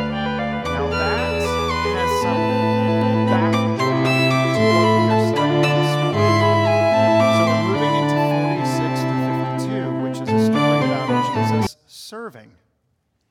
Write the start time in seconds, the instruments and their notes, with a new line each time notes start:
Already playing: cello D2, violin F5
0.00 viola B4
0.12 viola D5, violin G5
0.25 viola B4
0.38 viola D5, violin F5
0.52 viola B4
0.65 cello E2, viola B4, violin D5 D6
0.79 viola G#4
0.92 viola B4, violin F6
1.05 viola G#4
1.18 viola B4, violin E6
1.31 viola G#4
1.44 violin B4 D6, viola B4
1.59 viola G#4
1.71 viola B4, violin C6
1.85 viola G#4
1.97 viola B4, violin B5
2.11 viola G#4
2.23 cello A2, viola C4, violin A5
2.37 viola E4
2.49 viola C4
2.62 viola E4
2.75 viola C4
2.88 viola E4
3.01 viola C4
3.14 viola E4
3.26 viola C4, violin B5
3.40 viola E4
3.53 viola C4, violin D6
3.66 viola E4
3.78 cello C3, viola G4, violin E5 C6
3.92 viola E4
4.04 viola G4, violin E6
4.18 viola E4
4.31 viola G4, violin D6
4.44 viola E4
4.57 cello A2, viola A4, violin C6
4.70 viola F4
4.83 viola A4, violin B5
4.97 viola F4
5.10 viola A4, violin A5
5.23 viola F4
5.36 cello D3, viola D4, violin D5 B5
5.49 viola F4
5.63 viola D4, violin E6
5.76 viola F4
5.89 viola D4, violin D6
6.02 viola F4
6.15 cello G#2, viola G#4, violin E5 C6
6.28 viola E4
6.40 viola G#4, violin B5
6.54 viola E4
6.67 viola G#4, violin G#5
6.80 viola E4
6.93 cello A2, viola C4, violin A5
7.07 viola E4
7.20 viola C4, violin D6
7.34 viola E4
7.47 viola C4, violin C6
7.61 viola E4
7.75 cello D3, viola D4, violin D5 B5
7.89 viola E4
8.02 viola D4
8.16 viola E4, violin A5
8.30 viola D4, violin G#5
8.44 viola E4
8.58 cello C3, viola C4, violin E5 A5
8.73 viola E4
8.87 viola C4
9.01 viola E4
9.15 viola C4
9.29 viola E4
9.43 viola C4
9.57 viola E4
9.71 viola C4
9.85 viola E4
9.99 viola C4
10.13 viola E4
10.27 cello A2, viola A3, violin A4 A5
10.54 cello D3, viola D4, violin D5 D6
10.81 cello C3, viola C4, violin C5 C6
11.08 cello B2, viola B3, violin B4 B5
11.35 cello A2, viola A3, violin A4 A5
11.61 cello G2, viola G3, violin G4 G5